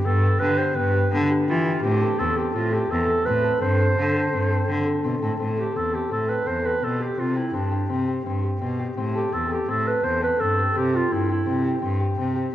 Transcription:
Already playing: harp G4
0.04 cello G2, harp B3, clarinet A4
0.23 harp G4
0.39 cello D3, harp B3, clarinet B4
0.58 harp G4, clarinet C5
0.75 cello G2, harp B3, clarinet B4
0.93 harp G4
1.12 cello D3, harp B3
1.30 harp G4
1.47 cello E3, harp B3, clarinet F4
1.66 harp G4
1.82 cello A2, harp C4, clarinet G4
2.02 harp A4
2.19 cello E2, harp C4, clarinet A4
2.37 clarinet G4, harp A4
2.50 clarinet G4
2.55 cello A2, harp C4, clarinet F4
2.73 clarinet G4, harp A4
2.90 cello E2, harp C4, clarinet A4
3.08 harp A4
3.26 cello A2, harp C4, clarinet B4
3.44 harp A4
3.61 cello G2, harp C4, clarinet C5
3.79 harp A4
3.97 cello D3, harp C4
4.15 harp A4
4.32 cello G2, harp C4
4.50 harp A4
4.68 cello D3, harp C4
4.86 harp A4
5.04 cello B2, harp C4
5.22 cello A2, harp A4
5.39 cello A2, harp C4
5.57 clarinet G4, harp A4
5.75 cello E2, harp C4, clarinet A4
5.93 clarinet G4, harp A4
6.11 cello A2, harp C4, clarinet A4
6.29 harp A4, clarinet B4
6.46 cello E2, harp C4, clarinet C5
6.64 harp A4, clarinet B4
6.82 cello B2, harp C4, clarinet A4
6.99 harp G4, clarinet G4
7.17 cello C3, harp C4, clarinet F4
7.35 clarinet E4, harp G4
7.53 cello G2, harp C4, clarinet D4
7.71 harp G4
7.89 cello C3, harp C4
8.08 harp G4
8.25 cello G2, harp C4
8.43 harp G4
8.61 cello B2, harp C4
8.79 harp G4
8.97 cello A2, harp C4
9.15 clarinet G4, harp A4
9.32 cello E2, harp C4, clarinet A4
9.50 clarinet G4, harp A4
9.68 cello A2, harp C4, clarinet A4
9.85 harp A4, clarinet B4
10.03 cello E2, harp C4, clarinet C5
10.22 harp A4, clarinet B4
10.40 cello G2, harp C4, clarinet A4
10.57 harp G4
10.75 cello C3, harp C4, clarinet G4
10.94 clarinet F4, harp G4
11.11 cello G2, harp C4, clarinet E4
11.29 clarinet E4, harp G4
11.46 cello C3, harp C4
11.64 harp G4
11.82 cello G2, harp C4
12.00 harp G4
12.18 cello C3, harp C4
12.35 harp G4

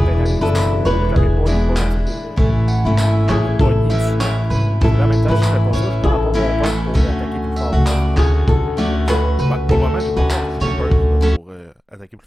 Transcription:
Already playing: upright bass E1, steel-string acoustic guitar E3 G#3 D4 E4, nylon-string guitar G#4, mandolin B4
0.25 tambourine
0.41 upright bass F#1, steel-string acoustic guitar E2 B2 E3 D4 E4, nylon-string guitar A4, mandolin B4
0.55 clap, tambourine
0.85 upright bass E1, steel-string acoustic guitar E3 G#3 D4 E4, nylon-string guitar B4, mandolin C#5, tambourine
1.16 upright bass E1, nylon-string guitar G#4, kick
1.46 steel-string acoustic guitar E2 B2 E3 G#3 D4 E4, mandolin D5, tambourine
1.77 steel-string acoustic guitar E3 G#3 D4 E4, clap, tambourine
2.07 tambourine
2.36 upright bass A1, steel-string acoustic guitar E3 A3 C#4 E4, kick
2.68 mandolin F#5, tambourine
2.84 upright bass G#1, steel-string acoustic guitar E3 A3 C#4 E4
2.98 mandolin E5, clap, tambourine
3.28 upright bass A1, steel-string acoustic guitar E3 A3 C#4 E4, nylon-string guitar G#4, mandolin C#5, clap, tambourine
3.59 upright bass A1, nylon-string guitar A4, kick
3.90 steel-string acoustic guitar A2 E3 A3 C#4 E4, mandolin E5, tambourine
4.20 steel-string acoustic guitar E3 A3 C#4 E4, mandolin C#5, clap, tambourine
4.50 upright bass G#1, mandolin B4, tambourine
4.81 upright bass A1, steel-string acoustic guitar E3 A3 C#4 E4, mandolin A4, nylon-string guitar A4, kick
5.12 tambourine
5.28 upright bass G#1, steel-string acoustic guitar E3 A3 C#4 E4, mandolin B4, nylon-string guitar B4
5.43 clap, tambourine
5.73 upright bass A1, steel-string acoustic guitar E3 A3 C#4 E4, mandolin C#5, nylon-string guitar C#5, tambourine
6.04 upright bass A1, nylon-string guitar A4, kick
6.34 steel-string acoustic guitar A2 E3 A3 C#4 E4, mandolin A4, tambourine
6.63 steel-string acoustic guitar E3 A3 C#4 E4, clap, tambourine
6.94 upright bass D2, steel-string acoustic guitar D3 A3 C#4 F#4, kick, tambourine
7.56 mandolin E5, tambourine
7.72 upright bass C#2, steel-string acoustic guitar A3 F#4
7.87 mandolin D5, clap, tambourine
8.16 upright bass D2, steel-string acoustic guitar D3 A3 C#4 F#4, nylon-string guitar G#4, mandolin C#5, clap, tambourine
8.48 upright bass D2, nylon-string guitar A4, kick
8.77 steel-string acoustic guitar D3 A3 C#4 F#4, mandolin D5, tambourine
9.08 steel-string acoustic guitar A3 C#4 F#4, nylon-string guitar B4, mandolin C#5, clap, tambourine
9.38 upright bass C#2, mandolin B4, tambourine
9.69 upright bass D2, steel-string acoustic guitar D3 A3 C#4 F#4, mandolin A4, nylon-string guitar A4, kick
10.00 tambourine
10.16 upright bass D2, steel-string acoustic guitar D3 A3 C#4 F#4, mandolin B4
10.30 clap, tambourine
10.60 upright bass D2, steel-string acoustic guitar D3 A3 C#4 F#4, mandolin C#5, tambourine
10.91 upright bass D2, kick
11.21 steel-string acoustic guitar D3 A3 C#4 F#4, mandolin A4, tambourine

